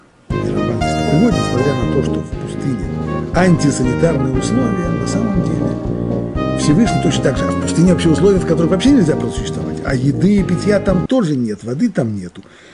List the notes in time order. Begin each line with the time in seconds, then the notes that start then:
0.30 G#1 D#3 D#4 F4 G#4 C5, concert bass drum, snare, crash
0.55 G#3 D#4 G#4 C5 D#5
0.81 D#2 D#4 C#5 F5, concert bass drum, snare
0.94 snare
1.06 G#3 C#4 D#4 G#4, snare
1.31 G#1 C4 C5 D#5, concert bass drum
1.57 G#3 D#4 G#4 C5, snare
1.82 D#2 D#4, concert bass drum, snare
2.07 G#3 D#4 G#4, snare
2.32 G#1 D#3 C4 F4 G#4, concert bass drum, snare, crash
2.45 snare
2.57 G#3 C4 D#4, snare
2.83 D#2 D#4, concert bass drum, snare
3.07 G#3 C4 D#4 F4 C#5
3.33 G#1 D#4 C5, concert bass drum, snare
3.58 G#3 C4 D#4 C5
3.83 D#2 A#4, concert bass drum, snare
4.09 G#3 C4 D#4, snare
4.18 G#4
4.34 A#1 G3 C#4 G4, concert bass drum, snare
4.46 snare
4.59 G3 A#3 C#4 D#4, snare
4.84 A#1 C#4, concert bass drum, snare
5.10 G3 A#3 C4 C#4
5.34 A#1 C#4, concert bass drum, snare
5.60 G3 A#3 C#4 D#4
5.85 A#1 F4, concert bass drum, snare
6.10 G3 A#3 C#4, snare
6.35 C2 G#3 C4 D#4 D#5, concert bass drum, snare, crash
6.48 snare
6.60 G#3 C4 C5, snare
6.85 C2 C4 F5, concert bass drum, snare
7.11 G#3 C4 D#5
7.36 F2 C#4 C#5, concert bass drum, snare
7.61 G#3 C#4 A#4
7.86 F2 F4 G#4, concert bass drum, snare
8.12 G#3 C#4, snare
8.36 D#2 D#3 A#3 G4, concert bass drum, snare
8.49 snare
8.62 D#3 A#3 D#4, snare
8.87 A#1, concert bass drum, snare
9.12 D#3 A#3 D#4
9.37 D#2, concert bass drum, snare
9.63 D#3 A#3 D#4
9.88 A#1, concert bass drum, snare
10.13 D#3 A#3 D#4
10.38 G#1 D#3 C4 F4 G#4, concert bass drum, snare, crash
10.50 snare
10.62 D#3 C4 D#4, snare
10.88 D#2 C4, concert bass drum, snare